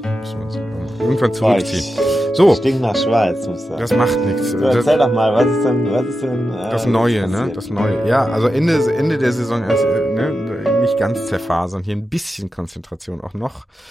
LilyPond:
<<
  \new Staff \with { instrumentName = "Felt piano" } { \time 4/4 \key a \major \tempo 4 = 62 << { r4 a'4 cis''4 cis''4 | b'4 b'8 gis'2 r8 | r4 a'4 cis''4 cis''4 | } \\ { r2 gis'2 | d'4. d'2 r8 | r2 gis'2 | } >> }
  \new Staff \with { instrumentName = "Nylon-string guitar" } { \time 4/4 \key a \major << { e'8 cis'8 e'8 cis'8 e'8 e'8 cis'8 e'8 | <a d' e'>8 d'8 e'8 d'8 e'8 e'8 d'8 e'8 | <a cis' e' cis''>8 cis'8 e'8 cis'8 e'8 e'8 cis'8 e'8 | } \\ { a,1 | b,1 | a,1 | } >> }
>>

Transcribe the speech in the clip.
Muss man sich auch mal irgendwann zurückziehen. So, Stink nach Schweiz, muss sagen. das macht nichts. so, Das, erzähl doch mal, was ist denn, was ist denn, äh, das Neue, ne? Das Neue. Ja, also Ende, Ende der Saison, äh, ne? nicht ganz zerfasern, hier ein bisschen Konzentration auch noch.